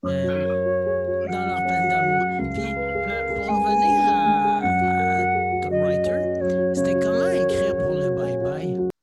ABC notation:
X:1
M:12/8
L:1/16
Q:3/8=54
K:F#
V:1 name="Flute"
c6 f6 e6 g6 | f6 d4 c2 c8- c2 z2 |]
V:2 name="Grand piano"
F,, F A F G F F, F C F F, F C,, G B G A G G, G =D G G, G | F,, F A F G F F, F C F F, F C, F A F G F F, F C F F, F |]